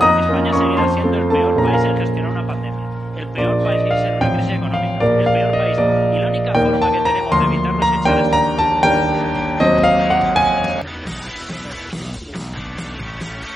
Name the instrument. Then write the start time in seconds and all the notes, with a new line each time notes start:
grand piano
0.01 F2 D#5 A#5 D#6
0.29 A#3 C#4 F4
0.52 A#3 C#4 F4 C#5 C#6
0.77 F2 C5 A5 C6
1.04 A3 C4 F4
1.30 A3 C4 F4 A4 A5
1.56 A#1 A#3 C#4 F4 A#5
1.68 G#5
1.73 A#4 F5 A#5
3.37 A#1 A#3 D4 F4 D5
3.65 D#5
3.91 F5
4.20 A1 F3 C4 F4 G5
4.74 F5
5.00 A#1 F3 A#3 A#4 D5
5.26 F5
5.53 D#5
5.78 A#1 F3 A#3 A#4 D5
6.55 D#2 D#3 A#3 A#4 G5
6.82 A5
7.05 A#5
7.31 D2 F3 A#3 A#4 C6
7.82 A#5
8.05 D#2 G3 D4 A#4 G5
8.33 A#5
8.59 A5
8.83 D#2 G3 D4 A#4 G5
9.60 D#2 F#3 C4 C5 D#5
9.83 F5
10.10 F#5
10.36 G#5